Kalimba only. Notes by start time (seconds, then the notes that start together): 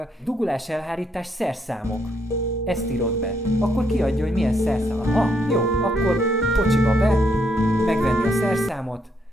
1.84 A#3
2.31 A#4
2.77 A#3
3.01 A#4
3.23 C4
3.45 A3
3.91 A4
4.35 A3
4.59 A4
4.82 C4
5.04 A#3
5.50 A#4
5.97 A#3
6.19 A#4
6.42 C4
6.64 A3
7.10 A4
7.57 A3
7.79 A4
8.02 C4
8.25 A#3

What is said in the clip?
dugulás elhárítás szerszámok. Ezt írod be. Akkor kiadja, hogy milyen szerszám. Aha, jó, akkor kocsiba be, megvenni a szerszámot,